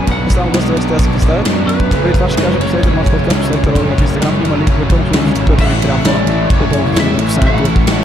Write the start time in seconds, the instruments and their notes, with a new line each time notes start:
Already playing: lead electric guitar G#5
0.07 picked electric bass B1, overdriven electric guitar B2 F#3 B3 D4, kick, ride
0.11 lead electric guitar F#5
0.30 picked electric bass B1, kick, ride
0.53 picked electric bass B1, overdriven electric guitar B2 F#3 B3 D4, snare, ride
0.75 picked electric bass B1, overdriven electric guitar F#3 B3 D4, ride
0.98 picked electric bass B1, overdriven electric guitar B2 F#3 B3 D4, kick, ride
1.22 picked electric bass B1, kick, ride
1.44 picked electric bass F#2, overdriven electric guitar B2 F#3 B3 D4, snare, ride
1.67 picked electric bass F#2, lead electric guitar B4, ride
1.80 kick
1.91 picked electric bass F#1, overdriven electric guitar F#2 C#3 F#3 A3 C#4, kick, ride
2.14 picked electric bass F#1, kick, ride
2.36 picked electric bass F#1, overdriven electric guitar C#3 F#3 A3 C#4, snare, ride
2.58 picked electric bass F#1, overdriven electric guitar A3 C#4, lead electric guitar C#5, ride
2.62 overdriven electric guitar F#3
2.82 picked electric bass F#1, overdriven electric guitar F#2 C#3 F#3 A3 C#4, kick, ride
3.06 picked electric bass F#1, kick, ride
3.28 picked electric bass C#2, overdriven electric guitar C#3 F#3 A3 C#4, snare, ride
3.52 picked electric bass C#2, ride
3.64 kick
3.75 picked electric bass F#1, overdriven electric guitar F#2 C#3 F#3 A3 C#4, kick, ride
3.98 picked electric bass F#1, kick, ride
4.20 picked electric bass F#1, overdriven electric guitar C#3 F#3 A3 C#4, snare, ride
4.44 picked electric bass F#1, overdriven electric guitar F#3 A3 C#4, ride
4.66 picked electric bass F#1, overdriven electric guitar F#2 C#3 F#3 A3 C#4, kick, ride
4.90 picked electric bass F#1, kick, ride
5.12 picked electric bass C#2, overdriven electric guitar C#3 F#3 A3 C#4, snare, ride
5.35 picked electric bass G#1, ride
5.47 kick
5.58 picked electric bass A1, overdriven electric guitar A2 E3 A3 C#4 E4, lead electric guitar F#5, kick, crash
5.80 picked electric bass A1, overdriven electric guitar A3 C#4 E4, ride
6.03 picked electric bass A1, overdriven electric guitar E3 A3 C#4 E4, lead electric guitar D5, snare, ride
6.25 picked electric bass A1, overdriven electric guitar A3 C#4 E4, ride
6.50 picked electric bass F#1, lead electric guitar C#5, kick, ride
6.72 picked electric bass F#1, ride
6.95 picked electric bass E2, overdriven electric guitar E3 A3 C#4 E4, snare, ride
7.00 lead electric guitar E5
7.18 picked electric bass A1, overdriven electric guitar A3 C#4 E4, ride
7.42 picked electric bass A1, overdriven electric guitar A2 E3 A3 C#4 E4, kick, ride
7.47 lead electric guitar F#5
7.63 picked electric bass A1, overdriven electric guitar A3 C#4 E4, ride
7.76 kick
7.87 picked electric bass A1, overdriven electric guitar E3 A3 C#4 E4, snare, ride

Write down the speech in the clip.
оставам госта вече те да се представят. Преди това ще кажа, последите на Мас подкаст, последите Роби в Инстаграм. Има линкове към абсолютно всичко, което ви трябва отдолу в опис- в описанието.